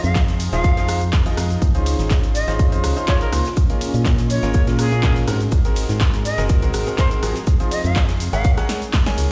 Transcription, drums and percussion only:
0.04 closed hi-hat, shaker
0.15 kick, snare, clap, closed hi-hat, ride, shaker
0.28 snare, closed hi-hat, shaker
0.40 open hi-hat, ride, shaker
0.53 snare, closed hi-hat, shaker
0.64 kick, closed hi-hat, ride, shaker
0.77 snare, closed hi-hat, shaker
0.88 cross-stick, open hi-hat, ride, shaker
1.02 closed hi-hat, shaker
1.13 kick, snare, clap, closed hi-hat, open hi-hat, ride, shaker
1.26 closed hi-hat, shaker
1.37 cross-stick, snare, open hi-hat, ride, shaker
1.50 closed hi-hat, shaker
1.62 kick, closed hi-hat, ride, shaker
1.75 closed hi-hat, shaker
1.86 open hi-hat, ride, shaker
1.99 snare, closed hi-hat, shaker
2.11 kick, snare, clap, closed hi-hat, ride, shaker
2.23 snare, closed hi-hat, shaker
2.35 open hi-hat, ride, shaker
2.48 snare, closed hi-hat, shaker
2.59 kick, closed hi-hat, ride, shaker
2.72 closed hi-hat, shaker
2.84 cross-stick, open hi-hat, ride, shaker
2.97 closed hi-hat, shaker
3.07 kick, snare, clap, closed hi-hat, ride, shaker
3.21 closed hi-hat, shaker
3.33 cross-stick, open hi-hat, ride, shaker
3.45 snare, closed hi-hat, shaker
3.57 kick, closed hi-hat, ride, shaker
3.70 closed hi-hat, shaker
3.81 open hi-hat, ride, shaker
3.94 closed hi-hat, shaker
4.05 kick, snare, clap, closed hi-hat, ride, shaker
4.18 snare, closed hi-hat, shaker
4.30 open hi-hat, ride, shaker
4.43 snare, closed hi-hat, shaker
4.54 kick, closed hi-hat, ride, shaker
4.67 snare, closed hi-hat, shaker
4.79 cross-stick, open hi-hat, ride, shaker
4.92 closed hi-hat, shaker
5.03 kick, snare, clap, closed hi-hat, open hi-hat, ride, shaker
5.16 closed hi-hat, shaker
5.28 cross-stick, snare, open hi-hat, ride, shaker
5.41 closed hi-hat, shaker
5.52 kick, closed hi-hat, ride, shaker
5.65 closed hi-hat, shaker
5.76 open hi-hat, ride, shaker
5.89 snare, closed hi-hat, shaker
6.00 kick, snare, clap, closed hi-hat, ride, shaker
6.14 snare, closed hi-hat, shaker
6.25 open hi-hat, ride, shaker
6.38 snare, closed hi-hat, shaker
6.49 kick, closed hi-hat, ride, shaker
6.62 closed hi-hat, shaker
6.73 cross-stick, open hi-hat, ride, shaker
6.87 closed hi-hat, shaker
6.98 kick, snare, clap, closed hi-hat, ride, shaker
7.11 closed hi-hat, shaker
7.23 cross-stick, open hi-hat, ride, shaker
7.35 snare, closed hi-hat, shaker
7.47 kick, closed hi-hat, ride, shaker
7.60 closed hi-hat, shaker
7.71 open hi-hat, ride, shaker
7.84 closed hi-hat, shaker
7.96 kick, snare, clap, closed hi-hat, ride, shaker
8.09 snare, closed hi-hat, shaker
8.20 open hi-hat, ride, shaker
8.33 closed hi-hat, shaker
8.44 kick, closed hi-hat, ride, shaker
8.57 cross-stick, snare, closed hi-hat, shaker
8.69 snare, open hi-hat, ride, shaker
8.82 closed hi-hat, shaker
8.93 kick, snare, clap, closed hi-hat, open hi-hat, ride, shaker
9.06 snare, closed hi-hat, shaker
9.18 snare, open hi-hat, ride, shaker

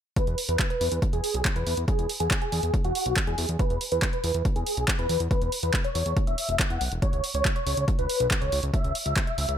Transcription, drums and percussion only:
0.16 kick, closed hi-hat
0.27 closed hi-hat
0.38 open hi-hat
0.49 closed hi-hat
0.59 kick, clap, closed hi-hat
0.70 closed hi-hat
0.81 open hi-hat
0.92 closed hi-hat
1.02 kick, closed hi-hat
1.13 closed hi-hat
1.24 open hi-hat
1.34 closed hi-hat
1.45 kick, clap, closed hi-hat
1.56 closed hi-hat
1.67 open hi-hat
1.77 closed hi-hat
1.88 kick, closed hi-hat
1.99 closed hi-hat
2.09 open hi-hat
2.20 closed hi-hat
2.31 kick, clap, closed hi-hat
2.42 closed hi-hat
2.52 open hi-hat
2.63 closed hi-hat
2.74 kick, closed hi-hat
2.84 closed hi-hat
2.95 open hi-hat
3.06 closed hi-hat
3.17 kick, clap, closed hi-hat
3.27 closed hi-hat
3.38 open hi-hat
3.49 closed hi-hat
3.59 kick, closed hi-hat
3.70 closed hi-hat
3.81 open hi-hat
3.92 closed hi-hat
4.02 kick, clap, closed hi-hat
4.13 closed hi-hat
4.24 open hi-hat
4.34 closed hi-hat
4.45 kick, closed hi-hat
4.56 closed hi-hat
4.67 open hi-hat
4.77 closed hi-hat
4.88 kick, clap, closed hi-hat
4.99 closed hi-hat
5.09 open hi-hat
5.20 closed hi-hat
5.31 kick, closed hi-hat
5.42 closed hi-hat
5.52 open hi-hat
5.63 closed hi-hat
5.74 kick, clap, closed hi-hat
5.84 closed hi-hat
5.95 open hi-hat
6.06 closed hi-hat
6.17 kick, closed hi-hat
6.27 closed hi-hat
6.38 open hi-hat
6.49 closed hi-hat
6.59 kick, clap, closed hi-hat
6.70 closed hi-hat
6.81 open hi-hat
6.92 closed hi-hat
7.02 kick, closed hi-hat
7.13 closed hi-hat
7.24 open hi-hat
7.34 closed hi-hat
7.45 kick, clap, closed hi-hat
7.56 closed hi-hat
7.67 open hi-hat
7.77 closed hi-hat
7.88 kick, closed hi-hat
7.99 closed hi-hat
8.09 open hi-hat
8.20 closed hi-hat
8.31 kick, clap, closed hi-hat
8.42 closed hi-hat
8.52 open hi-hat
8.63 closed hi-hat
8.74 kick, closed hi-hat
8.84 closed hi-hat
8.95 open hi-hat
9.06 closed hi-hat
9.16 kick, clap, closed hi-hat
9.27 closed hi-hat
9.38 open hi-hat
9.49 closed hi-hat

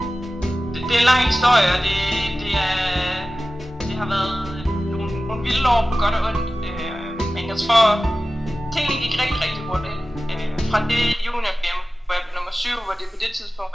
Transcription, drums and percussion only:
0.01 snare
0.22 snare
0.42 snare, tambourine
0.85 snare
1.26 kick, snare
1.69 snare
2.12 snare, tambourine
2.53 kick, snare
2.75 snare
2.96 kick, snare
3.39 snare
3.59 snare
3.80 snare, tambourine
4.22 snare
4.44 snare
4.65 kick, snare
5.08 snare
5.50 snare, tambourine
5.92 snare
6.13 snare
6.35 kick, snare
6.77 snare
7.19 snare, tambourine
7.62 snare
7.83 snare
8.04 kick, snare
8.46 snare
8.89 snare, tambourine
9.32 kick, snare
9.74 kick, snare
10.17 snare
10.37 snare
10.58 snare, tambourine
11.01 snare

